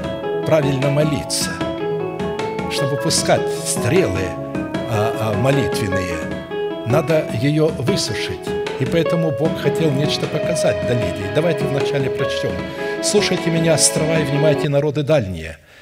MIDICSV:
0, 0, Header, 1, 7, 480
1, 0, Start_track
1, 0, Key_signature, 4, "minor"
1, 0, Tempo, 392157
1, 47, Time_signature, 4, 2, 24, 8
1, 17927, End_track
2, 0, Start_track
2, 0, Title_t, "Nylon-string guitar"
2, 0, Program_c, 0, 24
2, 46, Note_on_c, 0, 64, 97
2, 241, Note_off_c, 0, 64, 0
2, 285, Note_on_c, 0, 68, 71
2, 481, Note_off_c, 0, 68, 0
2, 526, Note_on_c, 0, 64, 74
2, 721, Note_off_c, 0, 64, 0
2, 765, Note_on_c, 0, 66, 81
2, 960, Note_off_c, 0, 66, 0
2, 1007, Note_on_c, 0, 64, 82
2, 1918, Note_off_c, 0, 64, 0
2, 1966, Note_on_c, 0, 64, 114
2, 2161, Note_off_c, 0, 64, 0
2, 2206, Note_on_c, 0, 68, 82
2, 2401, Note_off_c, 0, 68, 0
2, 2446, Note_on_c, 0, 66, 76
2, 2641, Note_off_c, 0, 66, 0
2, 2684, Note_on_c, 0, 68, 81
2, 2880, Note_off_c, 0, 68, 0
2, 2926, Note_on_c, 0, 69, 84
2, 3378, Note_off_c, 0, 69, 0
2, 3406, Note_on_c, 0, 73, 84
2, 3858, Note_off_c, 0, 73, 0
2, 3887, Note_on_c, 0, 64, 89
2, 4082, Note_off_c, 0, 64, 0
2, 4128, Note_on_c, 0, 68, 78
2, 4322, Note_off_c, 0, 68, 0
2, 4366, Note_on_c, 0, 64, 73
2, 4561, Note_off_c, 0, 64, 0
2, 4606, Note_on_c, 0, 66, 75
2, 4801, Note_off_c, 0, 66, 0
2, 4846, Note_on_c, 0, 64, 89
2, 5758, Note_off_c, 0, 64, 0
2, 5805, Note_on_c, 0, 64, 112
2, 6000, Note_off_c, 0, 64, 0
2, 6047, Note_on_c, 0, 68, 80
2, 6242, Note_off_c, 0, 68, 0
2, 6286, Note_on_c, 0, 64, 72
2, 6481, Note_off_c, 0, 64, 0
2, 6525, Note_on_c, 0, 66, 81
2, 6720, Note_off_c, 0, 66, 0
2, 6768, Note_on_c, 0, 68, 83
2, 7219, Note_off_c, 0, 68, 0
2, 7246, Note_on_c, 0, 73, 94
2, 7697, Note_off_c, 0, 73, 0
2, 7726, Note_on_c, 0, 64, 100
2, 7921, Note_off_c, 0, 64, 0
2, 7967, Note_on_c, 0, 68, 73
2, 8161, Note_off_c, 0, 68, 0
2, 8206, Note_on_c, 0, 64, 71
2, 8401, Note_off_c, 0, 64, 0
2, 8444, Note_on_c, 0, 66, 81
2, 8640, Note_off_c, 0, 66, 0
2, 8686, Note_on_c, 0, 64, 83
2, 9598, Note_off_c, 0, 64, 0
2, 9647, Note_on_c, 0, 64, 113
2, 9842, Note_off_c, 0, 64, 0
2, 9886, Note_on_c, 0, 68, 81
2, 10081, Note_off_c, 0, 68, 0
2, 10126, Note_on_c, 0, 66, 76
2, 10321, Note_off_c, 0, 66, 0
2, 10364, Note_on_c, 0, 68, 83
2, 10560, Note_off_c, 0, 68, 0
2, 10606, Note_on_c, 0, 69, 82
2, 11058, Note_off_c, 0, 69, 0
2, 11084, Note_on_c, 0, 73, 89
2, 11537, Note_off_c, 0, 73, 0
2, 11568, Note_on_c, 0, 64, 87
2, 11762, Note_off_c, 0, 64, 0
2, 11808, Note_on_c, 0, 68, 84
2, 12002, Note_off_c, 0, 68, 0
2, 12048, Note_on_c, 0, 64, 76
2, 12242, Note_off_c, 0, 64, 0
2, 12288, Note_on_c, 0, 66, 78
2, 12482, Note_off_c, 0, 66, 0
2, 12528, Note_on_c, 0, 64, 89
2, 13439, Note_off_c, 0, 64, 0
2, 13485, Note_on_c, 0, 64, 116
2, 13681, Note_off_c, 0, 64, 0
2, 13727, Note_on_c, 0, 68, 82
2, 13922, Note_off_c, 0, 68, 0
2, 13967, Note_on_c, 0, 64, 77
2, 14162, Note_off_c, 0, 64, 0
2, 14206, Note_on_c, 0, 66, 79
2, 14401, Note_off_c, 0, 66, 0
2, 14447, Note_on_c, 0, 68, 89
2, 14899, Note_off_c, 0, 68, 0
2, 14926, Note_on_c, 0, 73, 96
2, 15377, Note_off_c, 0, 73, 0
2, 15407, Note_on_c, 0, 64, 102
2, 15602, Note_off_c, 0, 64, 0
2, 15647, Note_on_c, 0, 68, 76
2, 15841, Note_off_c, 0, 68, 0
2, 15887, Note_on_c, 0, 64, 76
2, 16082, Note_off_c, 0, 64, 0
2, 16126, Note_on_c, 0, 66, 80
2, 16321, Note_off_c, 0, 66, 0
2, 16368, Note_on_c, 0, 64, 87
2, 17279, Note_off_c, 0, 64, 0
2, 17328, Note_on_c, 0, 64, 117
2, 17522, Note_off_c, 0, 64, 0
2, 17568, Note_on_c, 0, 68, 84
2, 17762, Note_off_c, 0, 68, 0
2, 17808, Note_on_c, 0, 66, 80
2, 17927, Note_off_c, 0, 66, 0
2, 17927, End_track
3, 0, Start_track
3, 0, Title_t, "String section"
3, 0, Program_c, 1, 48
3, 11568, Note_on_c, 1, 56, 75
3, 11568, Note_on_c, 1, 64, 91
3, 11569, Note_on_c, 1, 49, 83
3, 11569, Note_on_c, 1, 75, 79
3, 15369, Note_off_c, 1, 56, 0
3, 15369, Note_off_c, 1, 75, 0
3, 15370, Note_off_c, 1, 49, 0
3, 15407, Note_on_c, 1, 61, 81
3, 15408, Note_on_c, 1, 57, 82
3, 17927, Note_off_c, 1, 57, 0
3, 17927, Note_off_c, 1, 61, 0
3, 17927, Note_off_c, 1, 64, 0
3, 17927, End_track
4, 0, Start_track
4, 0, Title_t, "Synth pluck"
4, 0, Program_c, 2, 84
4, 51, Note_on_c, 2, 45, 94
4, 284, Note_on_c, 2, 52, 87
4, 510, Note_off_c, 2, 45, 0
4, 524, Note_on_c, 2, 45, 75
4, 758, Note_on_c, 2, 57, 87
4, 989, Note_off_c, 2, 45, 0
4, 1004, Note_on_c, 2, 45, 89
4, 1245, Note_on_c, 2, 61, 87
4, 1472, Note_off_c, 2, 45, 0
4, 1485, Note_off_c, 2, 52, 0
4, 1486, Note_on_c, 2, 45, 83
4, 1731, Note_on_c, 2, 64, 93
4, 1952, Note_off_c, 2, 45, 0
4, 1962, Note_off_c, 2, 57, 0
4, 1967, Note_on_c, 2, 45, 100
4, 2206, Note_on_c, 2, 52, 79
4, 2428, Note_off_c, 2, 45, 0
4, 2443, Note_on_c, 2, 45, 86
4, 2446, Note_off_c, 2, 61, 0
4, 2687, Note_on_c, 2, 57, 84
4, 2914, Note_off_c, 2, 45, 0
4, 2929, Note_off_c, 2, 64, 0
4, 2929, Note_on_c, 2, 45, 89
4, 3165, Note_on_c, 2, 61, 85
4, 3385, Note_off_c, 2, 45, 0
4, 3399, Note_on_c, 2, 45, 89
4, 3407, Note_off_c, 2, 52, 0
4, 3646, Note_on_c, 2, 64, 87
4, 3883, Note_off_c, 2, 45, 0
4, 3886, Note_off_c, 2, 61, 0
4, 3887, Note_off_c, 2, 57, 0
4, 3887, Note_off_c, 2, 64, 0
4, 3890, Note_on_c, 2, 49, 94
4, 4126, Note_on_c, 2, 52, 80
4, 4349, Note_off_c, 2, 49, 0
4, 4363, Note_on_c, 2, 49, 83
4, 4607, Note_on_c, 2, 56, 86
4, 4831, Note_off_c, 2, 49, 0
4, 4846, Note_on_c, 2, 49, 97
4, 5083, Note_on_c, 2, 61, 81
4, 5314, Note_off_c, 2, 49, 0
4, 5327, Note_off_c, 2, 52, 0
4, 5328, Note_on_c, 2, 49, 96
4, 5565, Note_on_c, 2, 63, 95
4, 5793, Note_off_c, 2, 49, 0
4, 5807, Note_off_c, 2, 56, 0
4, 5808, Note_on_c, 2, 49, 83
4, 6046, Note_on_c, 2, 52, 85
4, 6273, Note_off_c, 2, 49, 0
4, 6285, Note_off_c, 2, 61, 0
4, 6288, Note_on_c, 2, 49, 87
4, 6524, Note_on_c, 2, 56, 91
4, 6750, Note_off_c, 2, 49, 0
4, 6764, Note_on_c, 2, 49, 91
4, 6766, Note_off_c, 2, 63, 0
4, 7010, Note_on_c, 2, 61, 86
4, 7225, Note_off_c, 2, 49, 0
4, 7239, Note_on_c, 2, 49, 86
4, 7247, Note_off_c, 2, 52, 0
4, 7482, Note_on_c, 2, 63, 86
4, 7723, Note_off_c, 2, 49, 0
4, 7725, Note_off_c, 2, 63, 0
4, 7726, Note_off_c, 2, 56, 0
4, 7728, Note_off_c, 2, 61, 0
4, 17927, End_track
5, 0, Start_track
5, 0, Title_t, "808-style bass"
5, 0, Program_c, 3, 38
5, 47, Note_on_c, 3, 33, 111
5, 738, Note_off_c, 3, 33, 0
5, 766, Note_on_c, 3, 33, 107
5, 1132, Note_on_c, 3, 37, 105
5, 1151, Note_off_c, 3, 33, 0
5, 1240, Note_off_c, 3, 37, 0
5, 1247, Note_on_c, 3, 33, 105
5, 1708, Note_off_c, 3, 33, 0
5, 1727, Note_on_c, 3, 33, 105
5, 1957, Note_off_c, 3, 33, 0
5, 1967, Note_on_c, 3, 33, 116
5, 2658, Note_off_c, 3, 33, 0
5, 2688, Note_on_c, 3, 33, 108
5, 3148, Note_off_c, 3, 33, 0
5, 3167, Note_on_c, 3, 33, 101
5, 3750, Note_off_c, 3, 33, 0
5, 3774, Note_on_c, 3, 33, 100
5, 3880, Note_off_c, 3, 33, 0
5, 3887, Note_on_c, 3, 37, 110
5, 4348, Note_off_c, 3, 37, 0
5, 4607, Note_on_c, 3, 37, 106
5, 5068, Note_off_c, 3, 37, 0
5, 5087, Note_on_c, 3, 37, 103
5, 5548, Note_off_c, 3, 37, 0
5, 5567, Note_on_c, 3, 37, 99
5, 5797, Note_off_c, 3, 37, 0
5, 5807, Note_on_c, 3, 37, 115
5, 6268, Note_off_c, 3, 37, 0
5, 6526, Note_on_c, 3, 37, 101
5, 6988, Note_off_c, 3, 37, 0
5, 7006, Note_on_c, 3, 37, 108
5, 7247, Note_on_c, 3, 40, 98
5, 7265, Note_off_c, 3, 37, 0
5, 7430, Note_on_c, 3, 37, 103
5, 7448, Note_off_c, 3, 40, 0
5, 7605, Note_off_c, 3, 37, 0
5, 7614, Note_on_c, 3, 40, 104
5, 7719, Note_off_c, 3, 40, 0
5, 7727, Note_on_c, 3, 33, 111
5, 8418, Note_off_c, 3, 33, 0
5, 8446, Note_on_c, 3, 33, 107
5, 8814, Note_on_c, 3, 37, 103
5, 8832, Note_off_c, 3, 33, 0
5, 8921, Note_off_c, 3, 37, 0
5, 8926, Note_on_c, 3, 33, 104
5, 9387, Note_off_c, 3, 33, 0
5, 9406, Note_on_c, 3, 33, 99
5, 9637, Note_off_c, 3, 33, 0
5, 9647, Note_on_c, 3, 33, 116
5, 10338, Note_off_c, 3, 33, 0
5, 10367, Note_on_c, 3, 33, 106
5, 10828, Note_off_c, 3, 33, 0
5, 10847, Note_on_c, 3, 33, 105
5, 11077, Note_off_c, 3, 33, 0
5, 11568, Note_on_c, 3, 37, 112
5, 12028, Note_off_c, 3, 37, 0
5, 12287, Note_on_c, 3, 37, 103
5, 12748, Note_off_c, 3, 37, 0
5, 12766, Note_on_c, 3, 37, 105
5, 13228, Note_off_c, 3, 37, 0
5, 13247, Note_on_c, 3, 37, 101
5, 13477, Note_off_c, 3, 37, 0
5, 13487, Note_on_c, 3, 37, 115
5, 13948, Note_off_c, 3, 37, 0
5, 14207, Note_on_c, 3, 37, 110
5, 14668, Note_off_c, 3, 37, 0
5, 14686, Note_on_c, 3, 37, 112
5, 14928, Note_on_c, 3, 40, 100
5, 14946, Note_off_c, 3, 37, 0
5, 15110, Note_on_c, 3, 37, 104
5, 15129, Note_off_c, 3, 40, 0
5, 15285, Note_off_c, 3, 37, 0
5, 15295, Note_on_c, 3, 40, 100
5, 15400, Note_off_c, 3, 40, 0
5, 15407, Note_on_c, 3, 33, 113
5, 16098, Note_off_c, 3, 33, 0
5, 16127, Note_on_c, 3, 33, 109
5, 16494, Note_on_c, 3, 37, 107
5, 16512, Note_off_c, 3, 33, 0
5, 16601, Note_off_c, 3, 37, 0
5, 16606, Note_on_c, 3, 33, 106
5, 17068, Note_off_c, 3, 33, 0
5, 17086, Note_on_c, 3, 33, 103
5, 17317, Note_off_c, 3, 33, 0
5, 17327, Note_on_c, 3, 33, 114
5, 17927, Note_off_c, 3, 33, 0
5, 17927, End_track
6, 0, Start_track
6, 0, Title_t, "Impact"
6, 0, Program_c, 4, 103
6, 11568, Note_on_c, 4, 60, 92
6, 13487, Note_off_c, 4, 60, 0
6, 17927, End_track
7, 0, Start_track
7, 0, Title_t, "Cajon"
7, 47, Note_on_c, 9, 36, 117
7, 170, Note_off_c, 9, 36, 0
7, 286, Note_on_c, 9, 38, 45
7, 408, Note_off_c, 9, 38, 0
7, 529, Note_on_c, 9, 38, 43
7, 651, Note_off_c, 9, 38, 0
7, 767, Note_on_c, 9, 36, 99
7, 889, Note_off_c, 9, 36, 0
7, 1007, Note_on_c, 9, 38, 121
7, 1129, Note_off_c, 9, 38, 0
7, 1247, Note_on_c, 9, 36, 90
7, 1328, Note_on_c, 9, 38, 35
7, 1369, Note_off_c, 9, 36, 0
7, 1408, Note_off_c, 9, 38, 0
7, 1408, Note_on_c, 9, 38, 25
7, 1487, Note_off_c, 9, 38, 0
7, 1487, Note_on_c, 9, 38, 41
7, 1610, Note_off_c, 9, 38, 0
7, 1726, Note_on_c, 9, 36, 88
7, 1849, Note_off_c, 9, 36, 0
7, 1967, Note_on_c, 9, 36, 118
7, 2090, Note_off_c, 9, 36, 0
7, 2207, Note_on_c, 9, 38, 27
7, 2288, Note_off_c, 9, 38, 0
7, 2288, Note_on_c, 9, 38, 31
7, 2368, Note_off_c, 9, 38, 0
7, 2368, Note_on_c, 9, 38, 35
7, 2448, Note_off_c, 9, 38, 0
7, 2448, Note_on_c, 9, 38, 40
7, 2528, Note_off_c, 9, 38, 0
7, 2528, Note_on_c, 9, 38, 44
7, 2608, Note_off_c, 9, 38, 0
7, 2608, Note_on_c, 9, 38, 44
7, 2687, Note_on_c, 9, 36, 98
7, 2730, Note_off_c, 9, 38, 0
7, 2810, Note_off_c, 9, 36, 0
7, 2927, Note_on_c, 9, 38, 118
7, 2991, Note_off_c, 9, 38, 0
7, 2991, Note_on_c, 9, 38, 31
7, 3055, Note_off_c, 9, 38, 0
7, 3055, Note_on_c, 9, 38, 28
7, 3111, Note_off_c, 9, 38, 0
7, 3111, Note_on_c, 9, 38, 22
7, 3167, Note_off_c, 9, 38, 0
7, 3167, Note_on_c, 9, 36, 94
7, 3167, Note_on_c, 9, 38, 91
7, 3289, Note_off_c, 9, 36, 0
7, 3289, Note_off_c, 9, 38, 0
7, 3487, Note_on_c, 9, 38, 33
7, 3568, Note_off_c, 9, 38, 0
7, 3568, Note_on_c, 9, 38, 33
7, 3647, Note_off_c, 9, 38, 0
7, 3647, Note_on_c, 9, 38, 33
7, 3728, Note_off_c, 9, 38, 0
7, 3728, Note_on_c, 9, 38, 33
7, 3774, Note_on_c, 9, 36, 94
7, 3807, Note_off_c, 9, 38, 0
7, 3807, Note_on_c, 9, 38, 34
7, 3887, Note_off_c, 9, 36, 0
7, 3887, Note_on_c, 9, 36, 115
7, 3930, Note_off_c, 9, 38, 0
7, 4010, Note_off_c, 9, 36, 0
7, 4126, Note_on_c, 9, 38, 45
7, 4248, Note_off_c, 9, 38, 0
7, 4368, Note_on_c, 9, 38, 43
7, 4491, Note_off_c, 9, 38, 0
7, 4607, Note_on_c, 9, 36, 97
7, 4729, Note_off_c, 9, 36, 0
7, 4847, Note_on_c, 9, 38, 122
7, 4969, Note_off_c, 9, 38, 0
7, 5086, Note_on_c, 9, 36, 90
7, 5167, Note_on_c, 9, 38, 36
7, 5209, Note_off_c, 9, 36, 0
7, 5248, Note_off_c, 9, 38, 0
7, 5248, Note_on_c, 9, 38, 25
7, 5327, Note_off_c, 9, 38, 0
7, 5327, Note_on_c, 9, 38, 41
7, 5449, Note_off_c, 9, 38, 0
7, 5566, Note_on_c, 9, 36, 88
7, 5689, Note_off_c, 9, 36, 0
7, 5807, Note_on_c, 9, 36, 116
7, 5930, Note_off_c, 9, 36, 0
7, 6047, Note_on_c, 9, 38, 27
7, 6127, Note_off_c, 9, 38, 0
7, 6127, Note_on_c, 9, 38, 31
7, 6207, Note_off_c, 9, 38, 0
7, 6207, Note_on_c, 9, 38, 35
7, 6287, Note_off_c, 9, 38, 0
7, 6287, Note_on_c, 9, 38, 41
7, 6367, Note_off_c, 9, 38, 0
7, 6367, Note_on_c, 9, 38, 43
7, 6447, Note_off_c, 9, 38, 0
7, 6447, Note_on_c, 9, 38, 46
7, 6527, Note_on_c, 9, 36, 99
7, 6569, Note_off_c, 9, 38, 0
7, 6649, Note_off_c, 9, 36, 0
7, 6766, Note_on_c, 9, 38, 118
7, 6846, Note_off_c, 9, 38, 0
7, 6846, Note_on_c, 9, 38, 35
7, 6927, Note_off_c, 9, 38, 0
7, 6927, Note_on_c, 9, 38, 32
7, 7006, Note_off_c, 9, 38, 0
7, 7006, Note_on_c, 9, 36, 91
7, 7006, Note_on_c, 9, 38, 94
7, 7087, Note_off_c, 9, 38, 0
7, 7087, Note_on_c, 9, 38, 25
7, 7129, Note_off_c, 9, 36, 0
7, 7209, Note_off_c, 9, 38, 0
7, 7614, Note_on_c, 9, 36, 92
7, 7727, Note_off_c, 9, 36, 0
7, 7727, Note_on_c, 9, 36, 117
7, 7849, Note_off_c, 9, 36, 0
7, 7965, Note_on_c, 9, 38, 45
7, 8087, Note_off_c, 9, 38, 0
7, 8208, Note_on_c, 9, 38, 43
7, 8330, Note_off_c, 9, 38, 0
7, 8446, Note_on_c, 9, 36, 98
7, 8569, Note_off_c, 9, 36, 0
7, 8686, Note_on_c, 9, 38, 116
7, 8808, Note_off_c, 9, 38, 0
7, 8926, Note_on_c, 9, 36, 90
7, 9006, Note_on_c, 9, 38, 35
7, 9049, Note_off_c, 9, 36, 0
7, 9086, Note_off_c, 9, 38, 0
7, 9086, Note_on_c, 9, 38, 25
7, 9166, Note_off_c, 9, 38, 0
7, 9166, Note_on_c, 9, 38, 39
7, 9289, Note_off_c, 9, 38, 0
7, 9406, Note_on_c, 9, 36, 91
7, 9528, Note_off_c, 9, 36, 0
7, 9647, Note_on_c, 9, 36, 114
7, 9769, Note_off_c, 9, 36, 0
7, 9887, Note_on_c, 9, 38, 28
7, 9968, Note_off_c, 9, 38, 0
7, 9968, Note_on_c, 9, 38, 30
7, 10047, Note_off_c, 9, 38, 0
7, 10047, Note_on_c, 9, 38, 35
7, 10127, Note_off_c, 9, 38, 0
7, 10127, Note_on_c, 9, 38, 41
7, 10207, Note_off_c, 9, 38, 0
7, 10207, Note_on_c, 9, 38, 44
7, 10287, Note_off_c, 9, 38, 0
7, 10287, Note_on_c, 9, 38, 47
7, 10367, Note_on_c, 9, 36, 99
7, 10409, Note_off_c, 9, 38, 0
7, 10489, Note_off_c, 9, 36, 0
7, 10607, Note_on_c, 9, 38, 119
7, 10671, Note_off_c, 9, 38, 0
7, 10671, Note_on_c, 9, 38, 32
7, 10734, Note_off_c, 9, 38, 0
7, 10734, Note_on_c, 9, 38, 27
7, 10791, Note_off_c, 9, 38, 0
7, 10791, Note_on_c, 9, 38, 22
7, 10846, Note_off_c, 9, 38, 0
7, 10846, Note_on_c, 9, 38, 95
7, 10847, Note_on_c, 9, 36, 94
7, 10969, Note_off_c, 9, 36, 0
7, 10969, Note_off_c, 9, 38, 0
7, 11568, Note_on_c, 9, 36, 118
7, 11690, Note_off_c, 9, 36, 0
7, 11807, Note_on_c, 9, 38, 44
7, 11929, Note_off_c, 9, 38, 0
7, 12049, Note_on_c, 9, 38, 46
7, 12172, Note_off_c, 9, 38, 0
7, 12287, Note_on_c, 9, 36, 98
7, 12410, Note_off_c, 9, 36, 0
7, 12527, Note_on_c, 9, 38, 119
7, 12650, Note_off_c, 9, 38, 0
7, 12767, Note_on_c, 9, 36, 93
7, 12889, Note_off_c, 9, 36, 0
7, 12928, Note_on_c, 9, 38, 26
7, 13008, Note_off_c, 9, 38, 0
7, 13008, Note_on_c, 9, 38, 41
7, 13130, Note_off_c, 9, 38, 0
7, 13247, Note_on_c, 9, 36, 89
7, 13369, Note_off_c, 9, 36, 0
7, 13487, Note_on_c, 9, 36, 119
7, 13610, Note_off_c, 9, 36, 0
7, 13728, Note_on_c, 9, 38, 27
7, 13808, Note_off_c, 9, 38, 0
7, 13808, Note_on_c, 9, 38, 31
7, 13888, Note_off_c, 9, 38, 0
7, 13888, Note_on_c, 9, 38, 35
7, 13968, Note_off_c, 9, 38, 0
7, 13968, Note_on_c, 9, 38, 41
7, 14047, Note_off_c, 9, 38, 0
7, 14047, Note_on_c, 9, 38, 46
7, 14128, Note_off_c, 9, 38, 0
7, 14128, Note_on_c, 9, 38, 48
7, 14207, Note_on_c, 9, 36, 101
7, 14250, Note_off_c, 9, 38, 0
7, 14329, Note_off_c, 9, 36, 0
7, 14447, Note_on_c, 9, 38, 122
7, 14569, Note_off_c, 9, 38, 0
7, 14607, Note_on_c, 9, 38, 32
7, 14686, Note_off_c, 9, 38, 0
7, 14686, Note_on_c, 9, 38, 97
7, 14687, Note_on_c, 9, 36, 92
7, 14768, Note_off_c, 9, 38, 0
7, 14768, Note_on_c, 9, 38, 26
7, 14809, Note_off_c, 9, 36, 0
7, 14848, Note_off_c, 9, 38, 0
7, 14848, Note_on_c, 9, 38, 22
7, 14927, Note_off_c, 9, 38, 0
7, 14927, Note_on_c, 9, 38, 41
7, 15050, Note_off_c, 9, 38, 0
7, 15294, Note_on_c, 9, 36, 92
7, 15407, Note_off_c, 9, 36, 0
7, 15407, Note_on_c, 9, 36, 120
7, 15530, Note_off_c, 9, 36, 0
7, 15646, Note_on_c, 9, 38, 43
7, 15769, Note_off_c, 9, 38, 0
7, 15889, Note_on_c, 9, 38, 46
7, 16012, Note_off_c, 9, 38, 0
7, 16127, Note_on_c, 9, 36, 101
7, 16249, Note_off_c, 9, 36, 0
7, 16367, Note_on_c, 9, 38, 121
7, 16489, Note_off_c, 9, 38, 0
7, 16607, Note_on_c, 9, 36, 95
7, 16688, Note_on_c, 9, 38, 36
7, 16729, Note_off_c, 9, 36, 0
7, 16810, Note_off_c, 9, 38, 0
7, 17086, Note_on_c, 9, 36, 90
7, 17209, Note_off_c, 9, 36, 0
7, 17327, Note_on_c, 9, 36, 119
7, 17450, Note_off_c, 9, 36, 0
7, 17567, Note_on_c, 9, 38, 27
7, 17647, Note_off_c, 9, 38, 0
7, 17647, Note_on_c, 9, 38, 31
7, 17726, Note_off_c, 9, 38, 0
7, 17726, Note_on_c, 9, 38, 36
7, 17807, Note_off_c, 9, 38, 0
7, 17807, Note_on_c, 9, 38, 41
7, 17887, Note_off_c, 9, 38, 0
7, 17887, Note_on_c, 9, 38, 46
7, 17927, Note_off_c, 9, 38, 0
7, 17927, End_track
0, 0, End_of_file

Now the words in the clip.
правильно молиться, чтобы пускать стрелы– а, а, молитвенные, надо ее высушить. И поэтому Бог хотел нечто показать до Лидии. Давайте вначале прочтем. «Слушайте меня, острова, и внимайте, народы дальние.